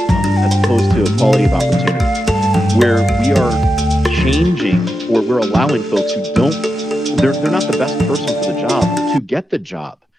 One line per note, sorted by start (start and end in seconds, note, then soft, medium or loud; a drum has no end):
0.09 1.18 G2 medium
0.09 0.38 A#5 loud
0.09 kick loud
0.09 low conga medium
0.09 shaker medium
0.24 0.50 D4 loud
0.24 shaker soft
0.37 0.91 G5 medium
0.51 0.77 C5 medium
0.51 shaker medium
0.64 cross-stick medium
0.64 shaker medium
0.78 0.90 G4 medium
0.78 shaker soft
0.91 kick medium
0.91 low conga medium
1.06 1.32 A3 medium
1.06 shaker medium
1.18 1.97 C3 medium
1.18 1.69 F5 medium
1.18 shaker soft
1.33 1.59 A4 loud
1.33 shaker soft
1.45 kick medium
1.60 1.99 D5 medium
1.60 shaker medium
1.72 2.23 F5 loud
1.72 low conga medium
1.72 shaker medium
1.87 cross-stick medium
1.87 shaker soft
2.00 2.26 A3 loud
2.00 kick loud
2.15 shaker medium
2.27 3.33 G2 loud
2.27 2.53 A4 loud
2.27 2.55 A5 loud
2.27 shaker medium
2.42 shaker soft
2.54 2.63 A4 medium
2.54 2.81 G5 loud
2.54 low conga medium
2.70 shaker medium
2.81 2.96 D5 medium
2.81 2.88 G5 medium
2.81 cross-stick medium
2.81 shaker soft
2.87 3.32 F5 loud
2.97 shaker soft
3.09 3.35 A3 loud
3.09 kick medium
3.24 shaker medium
3.35 4.42 D2 medium
3.35 3.49 A4 loud
3.35 4.14 G5 medium
3.35 low conga medium
3.35 shaker medium
3.51 shaker soft
3.63 kick loud
3.78 3.90 A3 medium
3.78 shaker medium
3.90 shaker medium
4.05 4.17 F4 medium
4.05 cross-stick medium
4.05 shaker soft
4.17 low conga medium
4.33 shaker medium
4.45 9.18 D4 medium
4.45 shaker soft
4.60 4.86 D4 medium
4.60 9.18 D5 medium
4.60 9.18 F5 medium
4.60 shaker soft
4.72 9.18 G5 medium
4.72 low conga medium
4.87 5.13 C5 medium
4.87 shaker medium
5.00 shaker soft
5.15 5.26 G4 medium
5.15 shaker soft
5.32 9.18 A5 medium
5.42 5.68 A3 medium
5.42 shaker medium
5.55 low conga medium
5.55 shaker soft
5.69 5.95 A4 medium
5.69 shaker soft
5.96 6.35 D5 medium
5.96 shaker medium
6.09 shaker soft
6.24 shaker soft
6.36 6.62 A3 medium
6.36 low conga medium
6.51 shaker medium
6.64 6.90 A4 medium
6.64 shaker soft
6.79 shaker soft
6.91 6.99 A4 medium
7.06 shaker medium
7.18 7.32 D5 medium
7.18 low conga medium
7.18 shaker soft
7.33 shaker soft
7.46 7.71 A3 medium
7.61 shaker medium
7.73 7.99 A4 medium
7.73 shaker medium
7.88 shaker soft
8.00 8.09 A4 medium
8.00 low conga medium
8.15 shaker medium
8.27 8.41 D5 medium
8.27 shaker soft
8.43 shaker soft
8.69 8.82 F4 medium
8.69 shaker medium
8.81 9.07 A5 loud
8.81 low conga medium
8.81 shaker medium
8.97 9.18 D4 medium
8.97 shaker soft
9.09 9.18 A5 loud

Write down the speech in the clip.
as opposed to equality of opportunity, mm-hmm. where we are changing or we're allowing folks who don't they're they're not the best person for the job to get the job,